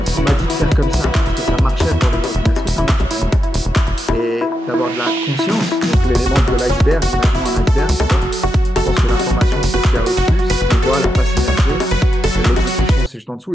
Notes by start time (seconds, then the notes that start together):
Already playing: F#3 B3 C#4 E4 F#4 B4 F#5
0.06 E1, open hi-hat
0.16 E1 E4 E5, closed hi-hat
0.28 E4, kick, clap, closed hi-hat, high bongo
0.39 E1, closed hi-hat
0.50 E4, open hi-hat
0.61 E1 E4, closed hi-hat
0.72 kick, closed hi-hat, high bongo
0.82 E4, closed hi-hat
0.93 B1 E4, open hi-hat
1.04 B1, high bongo
1.15 E4, kick, clap, closed hi-hat
1.26 E1 E4, closed hi-hat
1.37 open hi-hat
1.48 E1 E4, closed hi-hat, high bongo
1.59 E4, kick, closed hi-hat
1.69 closed hi-hat
1.80 E2 E4, open hi-hat, high bongo
1.91 E2 E4, closed hi-hat
2.02 kick, clap, closed hi-hat
2.13 E1 E4, closed hi-hat
2.24 E4, open hi-hat, high bongo
2.35 E1, closed hi-hat
2.45 E4, kick, closed hi-hat
2.50 C#5
2.56 E4, closed hi-hat, high bongo
2.67 E1, open hi-hat
2.78 E1 E4, closed hi-hat
2.89 kick, clap, closed hi-hat
3.00 B1, closed hi-hat, high bongo
3.11 E4, open hi-hat
3.22 E1 E4, closed hi-hat
3.32 kick, closed hi-hat, high bongo
3.43 E4, closed hi-hat
3.54 E1 E4, open hi-hat
3.65 E1, closed hi-hat
3.76 E4, kick, clap, closed hi-hat, high bongo
3.87 E1 E4, closed hi-hat
3.98 open hi-hat
4.09 E1 E4, high bongo
4.19 E4, noise sweep
4.41 E4
4.52 E4
4.74 E4
4.85 E4
5.06 E4
5.17 E4
5.39 E4
5.50 E4, snare
5.61 snare
5.72 E4
5.82 E4, snare
5.93 F#3 F#4, kick, closed hi-hat, sub drop
6.04 closed hi-hat
6.15 F#1 F#4, open hi-hat, high bongo
6.26 F#1 F#4, closed hi-hat
6.37 kick, clap, closed hi-hat
6.48 E1 F#4, closed hi-hat, high bongo
6.59 F#4, open hi-hat
6.69 F#1 C#4, closed hi-hat
6.80 F#4, kick, closed hi-hat
6.91 F#4, closed hi-hat, high bongo
7.02 F#1 F#4, open hi-hat
7.13 F#1 F#4, closed hi-hat
7.24 F#4, kick, clap, closed hi-hat, high bongo
7.35 F#1 E4, closed hi-hat
7.45 F#4, open hi-hat
7.56 F#1 F#4, closed hi-hat
7.67 A4, kick, closed hi-hat, high bongo
7.78 F#4, closed hi-hat
7.89 C#2 F#4, open hi-hat
8.00 C#2 A4, closed hi-hat, high bongo
8.11 F#4, kick, clap, closed hi-hat
8.22 F#1 F#4, closed hi-hat
8.32 open hi-hat
8.43 F#1 F#4, high bongo
8.54 F#4, kick, closed hi-hat
8.65 closed hi-hat
8.76 F#1 F#4 A4, open hi-hat, high bongo
8.87 F#1 F#4, closed hi-hat
8.98 kick, clap, closed hi-hat
9.09 A1 F#4, closed hi-hat
9.19 F#4, open hi-hat, high bongo
9.30 A1, closed hi-hat
9.41 F#4 B4, kick, closed hi-hat
9.52 F#4, closed hi-hat, high bongo
9.63 F#1, open hi-hat
9.74 F#1 F#4 B4, closed hi-hat
9.85 kick, clap, closed hi-hat
9.96 E1, closed hi-hat, high bongo
10.06 F#4, open hi-hat
10.17 F#1 F#4, closed hi-hat
10.28 kick, closed hi-hat, high bongo
10.39 F#4, closed hi-hat
10.50 F#1 F#4 B4, open hi-hat
10.61 F#1
10.72 F#4, kick, clap, closed hi-hat, high bongo
10.82 F#1 F#4 A4, closed hi-hat
10.93 open hi-hat
11.04 F#1 F#4, high bongo
11.15 F#4 C#5, kick, closed hi-hat
11.26 closed hi-hat
11.37 C#2 F#4, open hi-hat
11.48 C#2 F#4 C#5, closed hi-hat, high bongo
11.59 kick, clap, closed hi-hat
11.69 F#1 F#4, closed hi-hat
11.80 F#4, open hi-hat, high bongo
11.91 F#1 B4, closed hi-hat
12.02 F#4, kick, closed hi-hat
12.13 F#4, closed hi-hat
12.24 F#1 F#4 A4, open hi-hat, high bongo
12.35 F#1 F#5
12.45 F#5, kick, clap, closed hi-hat
12.56 A1 F#4, closed hi-hat, high bongo
12.67 C#5, open hi-hat
12.78 A1 F#4, closed hi-hat
12.89 E4 B4, kick, closed hi-hat
13.00 E4, closed hi-hat